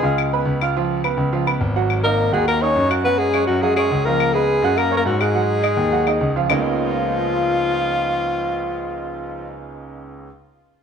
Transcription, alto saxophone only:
Already playing: G#4
2.04 A#4
2.33 G#4
2.48 A#4
2.62 C#5
3.04 B4
3.18 G#4
3.47 F#4
3.62 G#4
3.76 G#4
4.05 A#4
4.34 G#4
4.78 A#4
4.97 A#4
5.06 F#4
5.21 G#4
6.50 F4

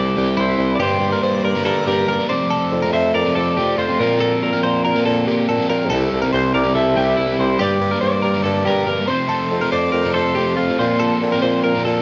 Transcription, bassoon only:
Already playing: C2
0.17 C2
0.38 C2
0.58 C2
0.79 G2
1.00 G2
1.22 G2
1.44 G2
1.65 G2
1.86 G2
2.07 G2
2.72 F2
2.93 F2
3.14 F2
3.36 F2
3.56 F2
3.78 F2
4.00 A#2
4.42 A#2
4.64 A#2
4.85 A#2
5.06 A#2
5.27 A#2
5.49 A#2
5.70 A#2
5.91 C2
6.12 C2
6.34 C2
6.54 C2
6.75 C2
6.97 C2
7.18 C2
7.38 C2
7.60 G2
7.80 G2
8.02 G2
8.23 G2
8.44 G2
8.65 G2
8.87 G2
9.51 F2
9.72 F2
9.93 F2
10.15 F2
10.36 F2
10.57 F2
10.79 A#2
11.21 A#2
11.43 A#2
11.64 A#2
11.86 A#2

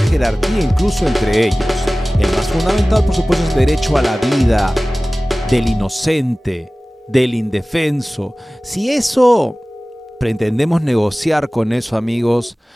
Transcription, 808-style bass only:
0.07 E1
1.51 E1
2.78 B1
2.96 E1
3.86 B1
4.40 E1
5.40 D1
5.67 D1

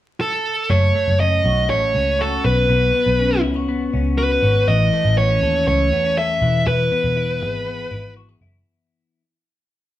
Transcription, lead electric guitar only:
0.21 A4
0.70 C#5
1.20 D#5
1.70 C#5
2.21 A4
2.46 B4
4.18 B4
4.68 D#5
5.18 C#5
5.68 C#5
6.18 E5
6.68 B4

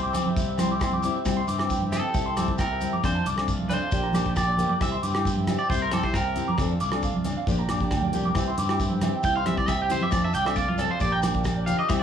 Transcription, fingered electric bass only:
Already playing: C2
0.37 C2
1.26 C2
1.48 G2
2.14 C2
3.04 F2
3.25 C2
3.92 A#1
4.81 C2
5.04 G2
5.70 C2
6.58 F2
6.82 C2
7.47 A#1
7.92 D2
8.14 C2
8.36 C2
8.58 G2
9.24 C2
10.13 F2
10.35 C2
11.01 A#1
11.90 C2

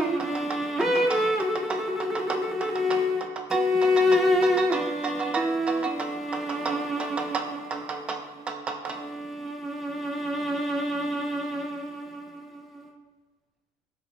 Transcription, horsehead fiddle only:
Already playing: D4
0.21 D4
0.81 B4
1.10 A4
1.41 F#4
1.49 A4
1.56 F#4
1.63 A4
1.71 F#4
1.79 A4
1.88 F#4
1.96 A4
2.02 F#4
2.11 A4
2.18 F#4
2.27 A4
2.33 F#4
2.42 A4
2.51 F#4
2.61 A4
2.69 F#4
3.50 F#4
4.74 D4
5.36 E4
5.85 D4
8.89 D4

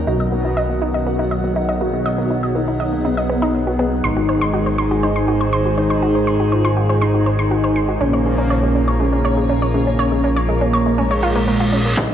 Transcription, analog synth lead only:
0.07 F#4
1.06 F#4
1.81 F#4
2.55 D#4
3.05 B3
4.04 D#4
5.03 D#4
5.78 D#4
6.52 F4
7.02 D#4
8.01 C#4
9.00 C#4
9.74 C#4
10.48 A#3
10.98 G#3
11.97 D#4

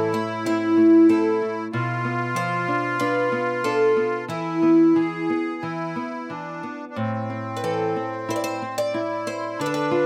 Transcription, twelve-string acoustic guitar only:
Already playing: A4
0.14 E4
0.46 E4
1.09 A4
2.36 C5
3.00 B4
3.64 A4
4.30 E4
7.57 B4
7.64 A4
8.30 C5
8.36 D5
8.44 C5
8.78 D5
9.27 C5
9.61 B4
9.66 A4
9.74 B4

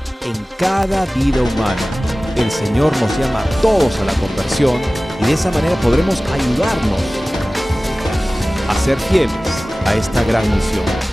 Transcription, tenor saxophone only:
2.41 A4
2.74 F#4
3.33 E4
3.46 D4
4.74 A4
5.23 F#4
5.58 E4
5.79 C#4
6.15 D4
6.65 C#4
6.85 D4
7.57 A4
8.06 F#4
8.41 E4
8.63 C#4
9.00 E4
9.47 C#4
9.69 E4
10.41 A4
10.89 F#4

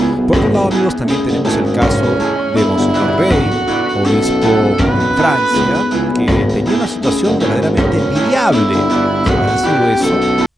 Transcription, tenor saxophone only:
1.82 C#4
2.56 E4
3.31 F#4
4.05 A4
4.80 B4
7.79 C#4
8.54 E4
9.28 F#4
9.66 G4
10.03 A4

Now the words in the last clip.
Por otro lado, amigos, también tenemos el caso de Monseñor Rey, obispo en Francia, que tenía una situación verdaderamente envidiable. ¿Habrá sido eso?